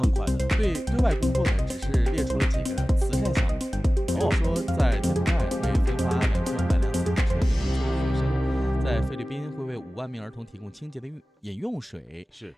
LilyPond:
<<
  \new Staff \with { instrumentName = "Synth arpeggio sound" } { \time 4/4 \key c \minor \tempo 4 = 126 <c' c''>16 <g' g''>16 <c' c''>16 <c'' c'''>16 c'16 <ees'' ees'''>16 <c' c''>16 <g'' g'''>16 <c' c''>16 <g' g''>16 <c' c''>16 <c'' c'''>16 c'16 <ees'' ees'''>16 <c' c''>16 <g'' g'''>16 | <c' c''>16 <g' g''>16 <c' c''>16 <c'' c'''>16 <c' c''>16 <ees'' ees'''>16 <c' c''>16 <g'' g'''>16 <c' c''>16 <g' g''>16 <c' c''>16 <c'' c'''>16 <c' c''>16 <ees'' ees'''>16 <c' c''>16 <g'' g'''>16 | <c' c''>16 <g' g''>16 <c' c''>16 <aes' aes''>16 c'16 <c'' c'''>16 <c' c''>16 <f'' f'''>16 <c' c''>16 <g' g''>16 <c' c''>16 <aes' aes''>16 <c' c''>16 <c'' c'''>16 <c' c''>16 <f'' f'''>16 | <c' c''>16 <g' g''>16 <c' c''>16 <aes' aes''>16 <c' c''>16 <c'' c'''>16 <c' c''>16 <f'' f'''>16 <c' c''>16 <g' g''>16 <c' c''>16 <aes' aes''>16 <c' c''>16 <c'' c'''>16 c'8~ |
c'8 r2. r8 | r1 | }
  \new Staff \with { instrumentName = "Analog synth pad" } { \time 4/4 \key c \minor r1 | r1 | <f aes g'>1~ | <f aes g'>2.~ <f aes g'>8 <ees c' g'>8~ |
<ees c' g'>1~ | <ees c' g'>1 | }
  \new Staff \with { instrumentName = "Detuned saw bass" } { \clef bass \time 4/4 \key c \minor r8 c,16 c,16 r16 c,16 r16 c,16 r8 c,16 c,16 r16 c,16 r16 g,,16 | r8 c,16 c,16 r16 c,16 r16 c,16 r8 c,16 c,16 r16 c,16 r16 g,,16 | r8 f,16 f,16 r16 f,16 r16 f,16 r8 f,16 f,16 r16 f,16 r16 c,16 | r8 f,16 f,16 r16 f,16 r16 f,16 r8 f,16 f,16 r16 f,16 c,8~ |
c,2. r4 | r1 | }
  \new DrumStaff \with { instrumentName = "Drums" } \drummode { \time 4/4 <hh bd>16 hh16 hho16 hh16 <hc hh bd>16 hh16 hho16 hh16 <hh bd>16 <hc hh>16 hho16 hh16 <hc hh bd>16 hh16 hho16 hh16 | <hh bd>16 <hc hh>16 hho16 hh16 <hc hh bd>16 hh16 hho16 hh16 <hh bd>16 hh16 hho16 hh16 <hc hh bd>16 hh16 hho16 hh16 | <hh bd>16 hh16 hho16 hh16 <hc hh bd>16 hh16 hho16 hh16 <hh bd>16 <hc hh>16 hho16 hh16 <hc hh bd>16 hh16 hho16 hh16 | <hh bd>16 <hc hh>16 hho16 hh16 <hc hh bd>16 hh16 hho16 hh16 <hh bd>16 hh16 hho16 hh16 <hc hh bd>16 hh16 <cymc bd>8 |
r4 r4 r4 r4 | r4 r4 r4 r4 | }
>>